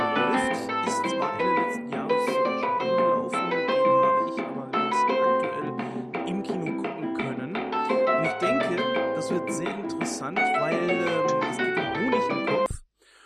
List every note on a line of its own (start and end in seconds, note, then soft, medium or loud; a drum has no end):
0.00 0.32 D2 medium
0.00 0.15 A3 soft
0.00 0.16 C4 soft
0.00 0.15 F#4 soft
0.00 1.92 F#4 medium
0.00 0.33 A4 medium
0.00 0.35 D5 loud
0.15 0.50 D3 medium
0.15 0.51 A3 medium
0.15 0.51 C4 medium
0.15 0.52 F#4 medium
0.15 1.93 B4 loud
0.15 low bongo medium
0.15 high conga medium
0.33 0.50 D2 loud
0.33 0.51 C4 medium
0.33 2.23 A4 medium
0.33 low bongo medium
0.33 high conga medium
0.50 1.01 A1 loud
0.50 0.85 E3 medium
0.50 0.86 G3 medium
0.50 0.86 C4 medium
0.50 0.86 E4 medium
0.50 high bongo medium
0.50 high conga soft
0.50 claves medium
0.69 0.86 A4 medium
0.69 high conga soft
0.86 1.03 E3 soft
0.86 1.04 G3 soft
0.86 1.04 C4 soft
0.86 1.03 E4 soft
0.86 1.03 B4 medium
0.86 high bongo soft
0.86 high conga medium
1.03 1.37 E2 medium
1.03 1.20 G3 medium
1.03 1.21 C4 medium
1.03 1.21 E4 medium
1.03 1.21 C5 medium
1.03 high conga soft
1.03 low conga medium
1.03 claves medium
1.21 1.39 A4 medium
1.21 muted nylon-string guitar stroke medium
1.21 high bongo medium
1.21 high conga soft
1.21 low conga medium
1.38 1.89 G1 medium
1.38 1.56 G3 medium
1.38 1.57 C4 medium
1.38 1.56 E4 medium
1.38 1.72 B4 medium
1.38 high conga soft
1.56 1.91 E3 medium
1.56 1.92 G3 soft
1.56 1.92 C4 soft
1.56 1.92 E4 medium
1.56 high bongo medium
1.56 low bongo medium
1.56 high conga medium
1.56 claves medium
1.74 high conga medium
1.92 2.42 D2 loud
1.92 2.26 D3 medium
1.92 2.27 A3 medium
1.92 2.27 C4 medium
1.92 2.27 F#4 medium
1.92 high bongo medium
1.92 high conga soft
2.09 2.27 B4 medium
2.09 high bongo soft
2.09 high conga soft
2.27 2.44 D3 soft
2.27 2.44 A3 soft
2.27 2.44 C4 soft
2.27 2.43 F#4 medium
2.27 2.44 C5 medium
2.27 high bongo medium
2.27 high conga medium
2.27 claves medium
2.44 2.78 A1 medium
2.44 2.61 A3 medium
2.44 2.61 C4 medium
2.44 2.62 F#4 medium
2.44 2.62 D5 medium
2.44 high conga soft
2.62 2.79 B4 medium
2.62 muted nylon-string guitar stroke medium
2.62 high bongo medium
2.62 high conga soft
2.62 claves medium
2.80 3.30 C2 medium
2.80 2.96 A3 medium
2.80 2.97 C4 medium
2.80 2.97 F#4 medium
2.80 3.13 C5 medium
2.80 high bongo soft
2.80 high conga soft
2.97 3.32 D3 soft
2.97 3.32 C4 medium
2.97 3.32 F#4 medium
2.97 high bongo medium
2.97 low bongo medium
2.97 high conga medium
3.16 high conga medium
3.32 3.82 A1 medium
3.32 3.66 E3 medium
3.32 3.67 G3 medium
3.32 3.67 C4 medium
3.32 3.67 E4 medium
3.32 3.50 A4 medium
3.32 high bongo medium
3.32 high conga soft
3.32 claves medium
3.50 3.68 B4 medium
3.50 high conga soft
3.67 3.84 E3 soft
3.67 3.85 G3 soft
3.67 3.84 C4 medium
3.67 3.83 E4 medium
3.67 4.17 C5 medium
3.67 high bongo soft
3.67 high conga medium
3.84 4.18 E2 medium
3.84 4.01 G3 medium
3.84 4.01 C4 medium
3.84 4.02 E4 medium
3.84 high conga soft
3.84 low conga medium
3.84 claves medium
4.02 muted nylon-string guitar stroke medium
4.02 high bongo medium
4.02 high conga soft
4.02 low conga medium
4.20 4.70 G1 medium
4.20 4.37 G3 medium
4.20 4.38 C4 medium
4.20 4.37 E4 medium
4.20 high conga soft
4.37 4.72 E3 soft
4.37 4.73 G3 soft
4.37 4.72 C4 soft
4.37 4.73 E4 medium
4.37 high bongo medium
4.37 low bongo medium
4.37 high conga medium
4.37 claves medium
4.54 high conga medium
4.72 5.23 D2 loud
4.72 5.06 D3 medium
4.72 5.07 A3 medium
4.72 5.08 C4 medium
4.72 5.08 F#4 medium
4.72 4.90 A4 medium
4.72 high bongo medium
4.72 high conga soft
4.91 5.08 B4 medium
4.91 high bongo soft
4.91 high conga soft
5.08 5.25 D3 soft
5.08 5.25 A3 soft
5.08 5.25 C4 medium
5.08 5.24 F#4 medium
5.08 5.58 C5 medium
5.08 high bongo soft
5.08 high conga medium
5.08 claves medium
5.25 5.59 A1 medium
5.25 5.43 A3 medium
5.25 5.43 C4 medium
5.25 5.43 F#4 medium
5.25 high bongo soft
5.25 high conga soft
5.43 high bongo medium
5.43 high conga soft
5.43 claves medium
5.61 6.11 C2 medium
5.61 5.79 A3 medium
5.61 5.79 C4 medium
5.61 5.78 F#4 medium
5.61 high bongo soft
5.61 high conga soft
5.78 6.14 D3 soft
5.78 6.14 A3 soft
5.78 6.14 C4 medium
5.78 6.15 F#4 medium
5.78 high bongo medium
5.78 low bongo medium
5.78 high conga medium
5.95 high conga medium
6.13 6.64 A1 medium
6.13 6.49 E3 medium
6.13 6.49 G3 medium
6.13 6.49 C4 medium
6.13 6.50 E4 medium
6.13 high bongo medium
6.13 high conga soft
6.13 claves medium
6.31 high conga soft
6.49 6.66 E3 soft
6.49 6.67 G3 soft
6.49 6.67 C4 medium
6.49 6.66 E4 medium
6.49 high bongo medium
6.49 high conga medium
6.66 7.00 E2 medium
6.66 6.84 G3 medium
6.66 6.84 C4 medium
6.66 6.84 E4 medium
6.66 high conga soft
6.66 low conga medium
6.66 claves medium
6.84 muted nylon-string guitar stroke medium
6.84 high bongo medium
6.84 high conga soft
6.84 low conga medium
7.01 7.52 G1 medium
7.01 7.19 G3 medium
7.01 7.19 C4 medium
7.01 7.19 E4 medium
7.01 high conga soft
7.19 7.54 E3 soft
7.19 7.54 G3 soft
7.19 7.55 C4 soft
7.19 7.55 E4 medium
7.19 high bongo medium
7.19 low bongo medium
7.19 high conga medium
7.19 claves medium
7.37 high conga medium
7.53 8.04 D2 loud
7.53 7.89 D3 medium
7.53 7.89 A3 medium
7.53 7.90 C4 medium
7.53 7.90 F#4 medium
7.53 high bongo medium
7.53 high conga soft
7.72 7.89 A4 medium
7.72 high bongo soft
7.72 high conga soft
7.89 8.07 D3 soft
7.89 8.07 A3 medium
7.89 8.07 C4 medium
7.89 8.06 F#4 medium
7.89 8.06 C5 medium
7.89 high bongo medium
7.89 high conga loud
7.89 claves medium
8.07 8.41 A1 medium
8.07 8.25 A3 medium
8.07 8.25 C4 medium
8.07 8.24 F#4 medium
8.07 8.24 E5 medium
8.07 high bongo soft
8.07 high conga soft
8.24 8.42 F#5 medium
8.24 muted nylon-string guitar stroke medium
8.24 high bongo medium
8.24 high conga soft
8.24 claves medium
8.42 8.92 C2 medium
8.42 8.60 A3 soft
8.42 8.60 C4 medium
8.42 8.60 F#4 medium
8.42 8.59 E5 medium
8.42 high bongo soft
8.42 high conga soft
8.60 8.94 D3 soft
8.60 8.95 A3 soft
8.60 8.95 C4 medium
8.60 8.96 F#4 soft
8.60 8.77 D5 medium
8.60 high bongo medium
8.60 low bongo medium
8.60 high conga medium
8.77 9.62 C5 medium
8.77 high conga medium
8.94 9.45 A1 medium
8.94 9.29 E3 medium
8.94 9.30 G3 medium
8.94 9.30 C4 medium
8.94 9.30 E4 medium
8.94 high bongo medium
8.94 high conga soft
8.94 claves medium
9.13 high conga soft
9.30 9.47 E3 soft
9.30 9.48 G3 soft
9.30 9.48 C4 soft
9.30 9.47 E4 medium
9.30 high bongo medium
9.30 high conga medium
9.47 9.81 E2 medium
9.47 9.65 G3 medium
9.47 9.65 C4 medium
9.47 9.65 E4 medium
9.47 high conga soft
9.47 low conga medium
9.47 claves medium
9.66 muted nylon-string guitar stroke medium
9.66 high bongo medium
9.66 high conga soft
9.66 low conga medium
9.83 10.33 G1 medium
9.83 10.00 G3 medium
9.83 10.00 C4 medium
9.83 10.00 E4 medium
9.83 high conga soft
10.00 10.35 E3 medium
10.00 10.35 G3 soft
10.00 10.36 C4 medium
10.00 10.36 E4 medium
10.00 high bongo medium
10.00 low bongo medium
10.00 high conga medium
10.00 claves medium
10.35 10.86 D2 medium
10.35 10.70 D3 medium
10.35 10.71 A3 medium
10.35 10.71 C4 medium
10.35 10.71 F#4 medium
10.35 10.53 F#5 medium
10.35 high bongo medium
10.35 high conga soft
10.54 10.71 E5 medium
10.54 high bongo soft
10.54 high conga soft
10.71 10.88 D3 soft
10.71 10.89 A3 soft
10.71 10.88 C4 soft
10.71 10.88 F#4 medium
10.71 10.88 D5 medium
10.71 high bongo medium
10.71 high conga medium
10.71 claves medium
10.88 11.22 A1 medium
10.88 11.05 A3 medium
10.88 11.06 C4 medium
10.88 11.06 F#4 medium
10.88 11.06 C#5 medium
10.88 high bongo soft
10.88 high conga soft
11.06 11.39 C5 medium
11.06 muted nylon-string guitar stroke medium
11.06 high bongo medium
11.06 high conga soft
11.06 claves medium
11.24 11.74 C2 medium
11.24 11.41 A3 medium
11.24 11.42 C4 medium
11.24 11.41 F#4 medium
11.24 high bongo soft
11.24 high conga soft
11.41 11.76 D3 soft
11.41 11.77 A3 soft
11.41 11.77 C4 medium
11.41 11.77 F#4 medium
11.41 11.59 A4 medium
11.41 high bongo medium
11.41 low bongo medium
11.41 high conga medium
11.59 11.76 F#4 medium
11.59 high conga medium
11.76 12.27 A1 loud
11.76 12.11 E3 medium
11.76 12.11 G3 medium
11.76 12.12 C4 medium
11.76 12.12 E4 medium
11.76 11.94 G4 medium
11.76 high bongo medium
11.76 high conga soft
11.76 claves medium
11.95 12.12 A4 medium
11.95 high conga soft
12.12 12.29 E3 soft
12.12 12.29 G3 soft
12.12 12.29 C4 soft
12.12 12.28 E4 medium
12.12 12.29 B4 medium
12.12 high bongo medium
12.12 high conga medium
12.29 12.63 E2 medium
12.29 12.46 G3 medium
12.29 12.46 C4 medium
12.29 12.46 E4 medium
12.29 12.47 D5 medium
12.29 high conga soft
12.29 low conga medium
12.29 claves medium
12.47 12.66 C5 medium
12.47 muted nylon-string guitar stroke medium
12.47 high bongo medium
12.47 high conga soft
12.47 low conga medium